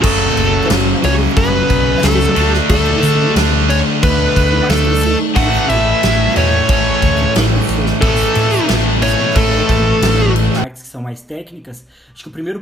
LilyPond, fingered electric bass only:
\new Staff \with { instrumentName = "Fingered electric bass" } { \clef bass \time 4/4 \key fis \minor \tempo 4 = 90 fis,,8 fis,,8 fis,,8 cis,8 fis,,8 b,,8 cis,8 d,8 | d,8 d8 d,4 d,8 d,8 d,4 | a,,8 a,,8 a,,8 e,8 a,,8 d,8 a,,8 a,,8 | a,,8 a,8 a,,4 a,,8 a,,8 a,,4 | }